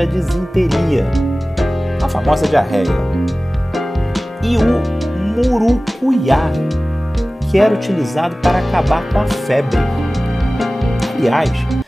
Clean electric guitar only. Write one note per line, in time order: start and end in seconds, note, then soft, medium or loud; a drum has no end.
0.29 0.49 F4 medium
1.14 1.34 C#4 medium
1.59 1.78 F4 medium
2.01 muted clean electric guitar stroke soft
2.26 2.40 D#4 medium
2.70 2.83 C4 medium
2.88 muted clean electric guitar stroke soft
3.13 3.27 C4 medium
3.74 3.93 F4 medium
4.59 4.78 D#4 medium
5.02 5.21 D#4 medium
5.46 muted clean electric guitar stroke soft
5.70 5.83 D4 medium
6.13 6.27 C4 medium
6.31 muted clean electric guitar stroke soft
6.55 6.69 A#3 medium
7.17 7.36 A#3 medium
8.03 8.22 B3 medium
8.44 8.63 D4 medium
8.88 9.07 F4 medium
9.31 9.50 F4 medium
9.73 muted clean electric guitar stroke soft
9.98 10.12 D4 medium
10.42 10.55 C4 medium
10.59 muted clean electric guitar stroke soft
10.84 10.98 A#3 medium
11.26 11.40 A#3 medium
11.44 muted clean electric guitar stroke soft
11.69 11.82 C4 medium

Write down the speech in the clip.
a disenteria, a famosa diarreia, e o murucuiá, que era utilizado para acabar com a febre. Aliás,